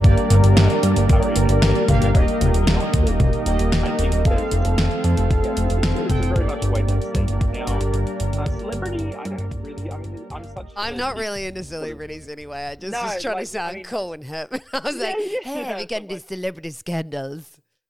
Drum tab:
HH |xxxxxxxxxxxxxxxx|xxxxxxxxxxxxxxxx|xxxxxxxxxxxxxxxx|xxxxxxxxxxxxxxxx|
SD |----o-------o---|----o-------o---|----o-------o---|----------------|
T2 |--------------o-|--o-----o-------|--------------o-|----------------|
BD |o-------o-----o-|o-----o-o-------|o-------o-----o-|o-----o-o-------|

HH |xxxxxxxxxxxxxxxx|xxxxxxxxxxxxxxxx|xxxxxxxxxxxxxxxx|
SD |----------------|----------------|----------------|
T2 |----------------|----------------|----------------|
BD |o-------o-----o-|o-----o-o-------|o-------o-----o-|